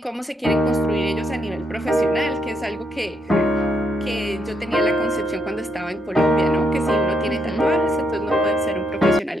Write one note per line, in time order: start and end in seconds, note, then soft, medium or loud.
0.44 3.27 D#2 soft
0.44 3.27 D#3 soft
0.44 1.58 D#4 medium
0.44 1.58 G4 soft
0.44 1.59 A#4 medium
1.87 3.01 D#4 medium
1.87 3.01 G4 medium
1.87 3.02 A#4 medium
3.29 6.12 C#2 medium
3.29 6.12 C#3 medium
3.29 4.44 D#4 medium
3.29 4.44 F4 medium
3.29 4.45 C#5 medium
4.72 5.86 D#4 medium
4.72 5.87 F4 medium
4.72 5.87 C5 medium
6.15 8.98 D#2 medium
6.15 8.98 D#3 medium
6.15 6.72 D#4 medium
6.15 6.73 G4 medium
6.15 6.73 A#4 medium
6.86 7.44 D#4 medium
6.86 7.44 G4 medium
6.86 7.45 C5 medium
7.58 8.15 D#4 medium
7.58 8.16 G4 medium
7.58 8.16 A#4 medium
8.29 8.87 D#4 medium
8.29 8.87 G4 medium
8.29 8.88 C5 medium
9.01 9.19 C#2 medium
9.01 9.19 C#3 medium
9.01 9.19 D#4 medium
9.01 9.19 F4 medium
9.01 9.19 C#5 medium